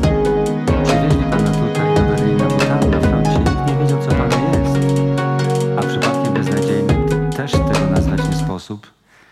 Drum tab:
HH |x-----------x-----------x-----------x-----------x-----------x-----------x---x---x---x-----------|x-----------x-----------x-----------x-----x-----x-----------x-----------x-----------x-----------|x-----------x-----------x-----------x-----------x-----------x-----------x---x---x---x-----------|x-----------x--x--x--x--x-----------x-----------x-----x-----x-----------x--x--x--x--o-----------|
CP |------------------------------------------------x-----------------------------------------------|------------------------------------------------x-----------------------------------------------|------------------------------------------------x-----------------------------------------------|------------------------------------------------x-----------------------------------------------|
SD |------------------------------------------------o-----------------------------------------------|------------------------------------------------o-----------------r-----------------------------|------------------------------------------------o-----------------------------------------------|------------------------------------------------o-----------------r-----------------------------|
BD |o-----------------------------------o-----------------------o-----------------------------------|------------o-----------------------------------------------o-----------o-----------------o-----|o-----------------------------------o-----------------------o-----------------------------------|------------------------------------------------------------------------------------------------|

HH |x-----------x-----------x-----------x-----------x-----------x-----------x---x---x---x-----------|
CP |------------------------------------------------x-----------------------------------------------|
SD |------------------------------------------------o-----------------------------------------------|
BD |o-----------------------------------o-----------------------o-----------------------------------|